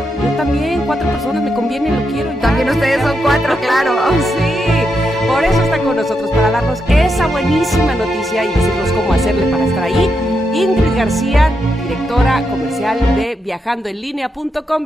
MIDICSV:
0, 0, Header, 1, 8, 480
1, 0, Start_track
1, 0, Tempo, 557621
1, 167, Time_signature, 4, 2, 24, 8
1, 11421, End_track
2, 0, Start_track
2, 0, Title_t, "Violin section"
2, 0, Program_c, 0, 48
2, 0, Note_on_c, 0, 77, 39
2, 2057, Note_off_c, 0, 77, 0
2, 2102, Note_on_c, 0, 81, 47
2, 5916, Note_off_c, 0, 81, 0
2, 5926, Note_on_c, 0, 81, 55
2, 9725, Note_off_c, 0, 81, 0
2, 9751, Note_on_c, 0, 77, 55
2, 11421, Note_off_c, 0, 77, 0
2, 11421, End_track
3, 0, Start_track
3, 0, Title_t, "French horn section"
3, 0, Program_c, 1, 60
3, 0, Note_on_c, 1, 68, 47
3, 0, Note_on_c, 1, 77, 47
3, 2057, Note_off_c, 1, 68, 0
3, 2058, Note_off_c, 1, 77, 0
3, 2098, Note_on_c, 1, 69, 54
3, 2105, Note_on_c, 1, 73, 57
3, 5789, Note_off_c, 1, 69, 0
3, 5789, Note_off_c, 1, 73, 0
3, 5935, Note_on_c, 1, 72, 69
3, 5938, Note_on_c, 1, 69, 62
3, 9730, Note_off_c, 1, 72, 0
3, 9731, Note_off_c, 1, 69, 0
3, 9762, Note_on_c, 1, 77, 61
3, 9770, Note_on_c, 1, 70, 64
3, 11421, Note_off_c, 1, 70, 0
3, 11421, Note_off_c, 1, 77, 0
3, 11421, End_track
4, 0, Start_track
4, 0, Title_t, "Viola section"
4, 0, Program_c, 2, 48
4, 162, Note_on_c, 2, 68, 50
4, 388, Note_off_c, 2, 68, 0
4, 412, Note_on_c, 2, 68, 31
4, 480, Note_off_c, 2, 68, 0
4, 657, Note_on_c, 2, 68, 34
4, 725, Note_off_c, 2, 68, 0
4, 893, Note_on_c, 2, 68, 45
4, 1118, Note_off_c, 2, 68, 0
4, 1620, Note_on_c, 2, 68, 47
4, 1841, Note_off_c, 2, 68, 0
4, 1862, Note_on_c, 2, 68, 41
4, 1931, Note_off_c, 2, 68, 0
4, 2102, Note_on_c, 2, 69, 49
4, 2321, Note_off_c, 2, 69, 0
4, 2342, Note_on_c, 2, 69, 32
4, 2411, Note_off_c, 2, 69, 0
4, 2580, Note_on_c, 2, 69, 38
4, 2649, Note_off_c, 2, 69, 0
4, 2812, Note_on_c, 2, 69, 54
4, 3034, Note_off_c, 2, 69, 0
4, 3535, Note_on_c, 2, 69, 58
4, 3756, Note_off_c, 2, 69, 0
4, 3777, Note_on_c, 2, 69, 48
4, 3846, Note_off_c, 2, 69, 0
4, 4014, Note_on_c, 2, 69, 56
4, 4235, Note_off_c, 2, 69, 0
4, 4253, Note_on_c, 2, 69, 38
4, 4322, Note_off_c, 2, 69, 0
4, 4495, Note_on_c, 2, 69, 38
4, 4564, Note_off_c, 2, 69, 0
4, 4732, Note_on_c, 2, 69, 57
4, 4954, Note_off_c, 2, 69, 0
4, 5452, Note_on_c, 2, 69, 67
4, 5673, Note_off_c, 2, 69, 0
4, 5697, Note_on_c, 2, 69, 46
4, 5766, Note_off_c, 2, 69, 0
4, 5932, Note_on_c, 2, 69, 57
4, 6152, Note_off_c, 2, 69, 0
4, 6177, Note_on_c, 2, 69, 39
4, 6246, Note_off_c, 2, 69, 0
4, 6414, Note_on_c, 2, 69, 46
4, 6483, Note_off_c, 2, 69, 0
4, 6655, Note_on_c, 2, 69, 59
4, 6873, Note_off_c, 2, 69, 0
4, 7371, Note_on_c, 2, 69, 71
4, 7589, Note_off_c, 2, 69, 0
4, 7608, Note_on_c, 2, 69, 52
4, 7677, Note_off_c, 2, 69, 0
4, 7842, Note_on_c, 2, 69, 70
4, 8064, Note_off_c, 2, 69, 0
4, 8085, Note_on_c, 2, 69, 41
4, 8154, Note_off_c, 2, 69, 0
4, 8318, Note_on_c, 2, 69, 42
4, 8387, Note_off_c, 2, 69, 0
4, 8559, Note_on_c, 2, 69, 64
4, 8783, Note_off_c, 2, 69, 0
4, 9290, Note_on_c, 2, 69, 56
4, 9508, Note_off_c, 2, 69, 0
4, 9517, Note_on_c, 2, 69, 45
4, 9586, Note_off_c, 2, 69, 0
4, 9763, Note_on_c, 2, 70, 64
4, 9985, Note_off_c, 2, 70, 0
4, 10003, Note_on_c, 2, 70, 39
4, 10072, Note_off_c, 2, 70, 0
4, 10247, Note_on_c, 2, 70, 42
4, 10316, Note_off_c, 2, 70, 0
4, 10484, Note_on_c, 2, 70, 59
4, 10706, Note_off_c, 2, 70, 0
4, 11210, Note_on_c, 2, 70, 56
4, 11421, Note_off_c, 2, 70, 0
4, 11421, End_track
5, 0, Start_track
5, 0, Title_t, "Violin section"
5, 0, Program_c, 3, 48
5, 157, Note_on_c, 3, 65, 43
5, 386, Note_off_c, 3, 65, 0
5, 399, Note_on_c, 3, 73, 31
5, 468, Note_off_c, 3, 73, 0
5, 655, Note_on_c, 3, 68, 34
5, 724, Note_off_c, 3, 68, 0
5, 907, Note_on_c, 3, 65, 49
5, 1125, Note_off_c, 3, 65, 0
5, 1616, Note_on_c, 3, 65, 44
5, 1838, Note_off_c, 3, 65, 0
5, 1847, Note_on_c, 3, 73, 44
5, 1916, Note_off_c, 3, 73, 0
5, 2080, Note_on_c, 3, 64, 53
5, 2310, Note_off_c, 3, 64, 0
5, 2334, Note_on_c, 3, 73, 36
5, 2403, Note_off_c, 3, 73, 0
5, 2581, Note_on_c, 3, 69, 38
5, 2650, Note_off_c, 3, 69, 0
5, 2812, Note_on_c, 3, 64, 60
5, 3035, Note_off_c, 3, 64, 0
5, 3533, Note_on_c, 3, 64, 51
5, 3754, Note_off_c, 3, 64, 0
5, 3775, Note_on_c, 3, 73, 47
5, 3843, Note_off_c, 3, 73, 0
5, 4024, Note_on_c, 3, 64, 52
5, 4240, Note_off_c, 3, 64, 0
5, 4261, Note_on_c, 3, 73, 40
5, 4330, Note_off_c, 3, 73, 0
5, 4500, Note_on_c, 3, 69, 44
5, 4569, Note_off_c, 3, 69, 0
5, 4737, Note_on_c, 3, 64, 60
5, 4957, Note_off_c, 3, 64, 0
5, 5445, Note_on_c, 3, 64, 57
5, 5669, Note_off_c, 3, 64, 0
5, 5676, Note_on_c, 3, 73, 51
5, 5745, Note_off_c, 3, 73, 0
5, 5920, Note_on_c, 3, 65, 64
5, 6145, Note_off_c, 3, 65, 0
5, 6160, Note_on_c, 3, 72, 38
5, 6228, Note_off_c, 3, 72, 0
5, 6402, Note_on_c, 3, 69, 41
5, 6471, Note_off_c, 3, 69, 0
5, 6642, Note_on_c, 3, 65, 74
5, 6866, Note_off_c, 3, 65, 0
5, 7371, Note_on_c, 3, 65, 69
5, 7589, Note_off_c, 3, 65, 0
5, 7609, Note_on_c, 3, 72, 58
5, 7678, Note_off_c, 3, 72, 0
5, 7844, Note_on_c, 3, 65, 70
5, 8066, Note_off_c, 3, 65, 0
5, 8068, Note_on_c, 3, 72, 46
5, 8137, Note_off_c, 3, 72, 0
5, 8325, Note_on_c, 3, 69, 40
5, 8394, Note_off_c, 3, 69, 0
5, 8555, Note_on_c, 3, 65, 62
5, 8781, Note_off_c, 3, 65, 0
5, 9275, Note_on_c, 3, 65, 58
5, 9501, Note_off_c, 3, 65, 0
5, 9514, Note_on_c, 3, 72, 54
5, 9583, Note_off_c, 3, 72, 0
5, 9760, Note_on_c, 3, 61, 56
5, 9983, Note_off_c, 3, 61, 0
5, 9987, Note_on_c, 3, 70, 43
5, 10056, Note_off_c, 3, 70, 0
5, 10230, Note_on_c, 3, 65, 36
5, 10299, Note_off_c, 3, 65, 0
5, 10489, Note_on_c, 3, 61, 59
5, 10708, Note_off_c, 3, 61, 0
5, 11190, Note_on_c, 3, 61, 50
5, 11421, Note_off_c, 3, 61, 0
5, 11421, End_track
6, 0, Start_track
6, 0, Title_t, "Cello section"
6, 0, Program_c, 4, 48
6, 0, Note_on_c, 4, 63, 59
6, 157, Note_on_c, 4, 61, 56
6, 164, Note_off_c, 4, 63, 0
6, 1109, Note_off_c, 4, 61, 0
6, 1130, Note_on_c, 4, 56, 51
6, 1371, Note_off_c, 4, 56, 0
6, 1372, Note_on_c, 4, 61, 56
6, 2093, Note_off_c, 4, 61, 0
6, 2094, Note_on_c, 4, 64, 65
6, 3032, Note_off_c, 4, 64, 0
6, 3051, Note_on_c, 4, 66, 68
6, 4008, Note_on_c, 4, 64, 76
6, 4009, Note_off_c, 4, 66, 0
6, 4949, Note_off_c, 4, 64, 0
6, 4966, Note_on_c, 4, 61, 63
6, 5207, Note_off_c, 4, 61, 0
6, 5921, Note_on_c, 4, 65, 83
6, 6847, Note_off_c, 4, 65, 0
6, 6883, Note_on_c, 4, 65, 82
6, 7821, Note_off_c, 4, 65, 0
6, 7836, Note_on_c, 4, 60, 80
6, 8779, Note_off_c, 4, 60, 0
6, 8788, Note_on_c, 4, 57, 67
6, 9747, Note_on_c, 4, 61, 77
6, 9754, Note_off_c, 4, 57, 0
6, 10714, Note_off_c, 4, 61, 0
6, 10714, Note_on_c, 4, 60, 67
6, 11421, Note_off_c, 4, 60, 0
6, 11421, End_track
7, 0, Start_track
7, 0, Title_t, "Double bass section"
7, 0, Program_c, 5, 48
7, 161, Note_on_c, 5, 37, 48
7, 230, Note_off_c, 5, 37, 0
7, 402, Note_on_c, 5, 37, 36
7, 471, Note_off_c, 5, 37, 0
7, 643, Note_on_c, 5, 37, 33
7, 712, Note_off_c, 5, 37, 0
7, 883, Note_on_c, 5, 37, 46
7, 952, Note_off_c, 5, 37, 0
7, 1617, Note_on_c, 5, 37, 48
7, 1686, Note_off_c, 5, 37, 0
7, 1859, Note_on_c, 5, 37, 38
7, 1928, Note_off_c, 5, 37, 0
7, 2095, Note_on_c, 5, 33, 52
7, 2164, Note_off_c, 5, 33, 0
7, 2330, Note_on_c, 5, 33, 40
7, 2399, Note_off_c, 5, 33, 0
7, 2571, Note_on_c, 5, 33, 38
7, 2640, Note_off_c, 5, 33, 0
7, 2809, Note_on_c, 5, 33, 54
7, 2878, Note_off_c, 5, 33, 0
7, 3526, Note_on_c, 5, 33, 55
7, 3595, Note_off_c, 5, 33, 0
7, 3771, Note_on_c, 5, 33, 43
7, 3840, Note_off_c, 5, 33, 0
7, 4017, Note_on_c, 5, 33, 60
7, 4085, Note_off_c, 5, 33, 0
7, 4254, Note_on_c, 5, 33, 43
7, 4323, Note_off_c, 5, 33, 0
7, 4493, Note_on_c, 5, 33, 43
7, 4562, Note_off_c, 5, 33, 0
7, 4731, Note_on_c, 5, 33, 58
7, 4800, Note_off_c, 5, 33, 0
7, 5446, Note_on_c, 5, 33, 62
7, 5514, Note_off_c, 5, 33, 0
7, 5687, Note_on_c, 5, 33, 45
7, 5756, Note_off_c, 5, 33, 0
7, 5930, Note_on_c, 5, 29, 65
7, 5999, Note_off_c, 5, 29, 0
7, 6166, Note_on_c, 5, 29, 50
7, 6235, Note_off_c, 5, 29, 0
7, 6409, Note_on_c, 5, 29, 45
7, 6478, Note_off_c, 5, 29, 0
7, 6652, Note_on_c, 5, 29, 63
7, 6720, Note_off_c, 5, 29, 0
7, 7364, Note_on_c, 5, 29, 70
7, 7432, Note_off_c, 5, 29, 0
7, 7606, Note_on_c, 5, 29, 47
7, 7675, Note_off_c, 5, 29, 0
7, 7841, Note_on_c, 5, 29, 65
7, 7910, Note_off_c, 5, 29, 0
7, 8081, Note_on_c, 5, 29, 50
7, 8150, Note_off_c, 5, 29, 0
7, 8320, Note_on_c, 5, 29, 49
7, 8389, Note_off_c, 5, 29, 0
7, 8555, Note_on_c, 5, 29, 64
7, 8624, Note_off_c, 5, 29, 0
7, 9275, Note_on_c, 5, 29, 68
7, 9344, Note_off_c, 5, 29, 0
7, 9512, Note_on_c, 5, 29, 45
7, 9581, Note_off_c, 5, 29, 0
7, 9751, Note_on_c, 5, 34, 62
7, 9819, Note_off_c, 5, 34, 0
7, 9996, Note_on_c, 5, 34, 44
7, 10065, Note_off_c, 5, 34, 0
7, 10239, Note_on_c, 5, 34, 44
7, 10308, Note_off_c, 5, 34, 0
7, 10479, Note_on_c, 5, 34, 51
7, 10548, Note_off_c, 5, 34, 0
7, 11203, Note_on_c, 5, 34, 51
7, 11272, Note_off_c, 5, 34, 0
7, 11421, End_track
8, 0, Start_track
8, 0, Title_t, "Taiko and cinematic ensemble drums"
8, 2100, Note_on_c, 9, 41, 60
8, 2186, Note_off_c, 9, 41, 0
8, 2819, Note_on_c, 9, 41, 30
8, 2905, Note_off_c, 9, 41, 0
8, 5931, Note_on_c, 9, 41, 87
8, 6017, Note_off_c, 9, 41, 0
8, 6649, Note_on_c, 9, 41, 63
8, 6735, Note_off_c, 9, 41, 0
8, 7365, Note_on_c, 9, 41, 69
8, 7451, Note_off_c, 9, 41, 0
8, 7841, Note_on_c, 9, 41, 84
8, 7927, Note_off_c, 9, 41, 0
8, 8565, Note_on_c, 9, 41, 61
8, 8651, Note_off_c, 9, 41, 0
8, 9285, Note_on_c, 9, 41, 71
8, 9371, Note_off_c, 9, 41, 0
8, 9762, Note_on_c, 9, 41, 91
8, 9848, Note_off_c, 9, 41, 0
8, 10478, Note_on_c, 9, 41, 69
8, 10564, Note_off_c, 9, 41, 0
8, 11203, Note_on_c, 9, 41, 64
8, 11289, Note_off_c, 9, 41, 0
8, 11421, End_track
0, 0, End_of_file